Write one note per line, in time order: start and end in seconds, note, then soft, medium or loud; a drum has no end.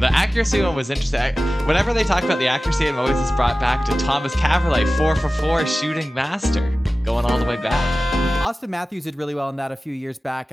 0.10 0.70 A#1 loud
0.10 kick loud
0.10 cross-stick medium
0.10 closed hi-hat medium
0.32 closed hi-hat soft
0.52 0.73 C4 medium
0.52 0.65 C4 medium
0.52 0.73 D#4 medium
0.52 0.65 D#4 medium
0.52 0.73 G4 medium
0.52 0.65 G4 medium
0.52 0.73 C5 medium
0.52 0.66 C5 medium
0.52 closed hi-hat medium
0.52 high bongo medium
0.52 low bongo medium
0.75 muted clean electric guitar stroke soft
0.95 1.33 F1 loud
0.95 closed hi-hat medium
1.17 closed hi-hat soft
1.36 1.76 G1 medium
1.36 1.57 C4 medium
1.36 1.49 C4 medium
1.36 1.57 F4 medium
1.36 1.50 F4 medium
1.36 1.58 G#4 medium
1.36 1.50 G#4 medium
1.36 2.17 A#4 medium
1.36 1.58 C5 medium
1.36 1.50 C5 medium
1.36 closed hi-hat medium
1.59 closed hi-hat soft
1.59 high bongo medium
1.79 2.18 G#1 medium
1.79 kick loud
1.79 cross-stick loud
1.79 closed hi-hat medium
2.01 closed hi-hat medium
2.01 high bongo medium
2.21 2.42 C4 medium
2.21 2.34 C4 medium
2.21 2.42 F4 medium
2.21 2.35 F4 medium
2.21 2.43 G#4 medium
2.21 2.34 G#4 medium
2.21 2.65 C5 medium
2.21 2.43 C5 medium
2.21 2.35 C5 medium
2.21 closed hi-hat medium
2.21 low bongo medium
2.63 2.84 G1 loud
2.63 3.07 A#4 loud
2.63 closed hi-hat medium
2.86 2.94 G#4 soft
2.86 2.94 C5 soft
2.86 closed hi-hat soft
3.06 3.26 F1 medium
3.06 3.27 C4 medium
3.06 3.19 C4 medium
3.06 3.27 F4 medium
3.06 3.19 F4 loud
3.06 3.93 G#4 loud
3.06 3.19 G#4 loud
3.06 3.27 G#4 medium
3.06 3.27 C5 medium
3.06 3.19 C5 loud
3.06 closed hi-hat medium
3.06 high bongo soft
3.29 3.47 G1 medium
3.29 muted clean electric guitar stroke soft
3.48 4.08 G#1 medium
3.48 kick medium
3.48 cross-stick medium
3.48 closed hi-hat medium
3.69 closed hi-hat medium
3.90 4.11 C4 medium
3.90 4.03 C4 medium
3.90 4.11 F4 medium
3.90 4.03 F4 medium
3.90 4.12 G#4 medium
3.90 4.04 G#4 medium
3.90 4.12 C5 medium
3.90 4.78 C5 loud
3.90 4.04 C5 medium
3.90 cross-stick medium
3.90 closed hi-hat medium
3.90 high bongo medium
3.90 low bongo medium
4.11 muted clean electric guitar stroke soft
4.11 closed hi-hat soft
4.32 4.72 C2 loud
4.32 closed hi-hat medium
4.53 closed hi-hat soft
4.74 5.14 C2 medium
4.74 4.95 C4 medium
4.74 4.88 C4 medium
4.74 4.95 D#4 medium
4.74 4.88 D#4 medium
4.74 4.95 G4 medium
4.74 4.88 G4 medium
4.74 4.96 C5 loud
4.74 4.88 C5 medium
4.74 5.19 C#5 loud
4.74 closed hi-hat medium
4.98 high bongo medium
5.16 5.55 A#1 medium
5.16 5.98 D#5 loud
5.16 kick loud
5.16 cross-stick loud
5.16 closed hi-hat medium
5.39 closed hi-hat soft
5.39 high bongo medium
5.58 5.79 C4 medium
5.58 5.72 C4 medium
5.58 5.80 D#4 medium
5.58 5.72 D#4 medium
5.58 5.80 G4 medium
5.58 5.72 G4 medium
5.58 5.80 C5 medium
5.58 5.72 C5 medium
5.58 closed hi-hat medium
5.58 low bongo soft
6.01 closed hi-hat medium
6.22 6.31 G4 soft
6.22 6.31 A#4 soft
6.22 closed hi-hat soft
6.42 6.83 C2 medium
6.42 6.64 A#3 medium
6.42 6.56 A#3 medium
6.42 6.64 D#4 medium
6.42 6.56 D#4 medium
6.42 6.64 G4 medium
6.42 6.57 G4 medium
6.42 6.64 A#4 medium
6.42 6.57 A#4 medium
6.42 closed hi-hat medium
6.42 high bongo soft
6.66 muted clean electric guitar stroke soft
6.85 7.46 A#1 loud
6.85 kick loud
6.85 cross-stick medium
6.85 closed hi-hat medium
7.07 closed hi-hat soft
7.27 7.49 A#3 medium
7.27 7.41 A#3 medium
7.27 7.49 D#4 medium
7.27 7.41 D#4 medium
7.27 7.49 G4 medium
7.27 7.41 G4 medium
7.27 7.49 A#4 medium
7.27 7.41 A#4 medium
7.27 7.72 D#5 medium
7.27 closed hi-hat medium
7.27 high bongo medium
7.27 low bongo medium
7.51 muted clean electric guitar stroke soft
7.70 8.09 F1 loud
7.70 7.96 F2 loud
7.70 8.45 F4 loud
7.70 8.45 C5 loud
7.70 crash loud
7.92 closed hi-hat medium
8.12 8.45 G1 loud
8.12 8.38 G2 medium
8.12 8.33 C4 medium
8.12 8.26 C4 medium
8.12 8.33 F4 medium
8.12 8.26 F4 medium
8.12 8.33 G#4 medium
8.12 8.26 G#4 medium
8.12 8.34 C5 loud
8.12 8.26 C5 medium
8.12 closed hi-hat medium
8.12 high bongo soft
8.34 closed hi-hat soft
8.34 high bongo medium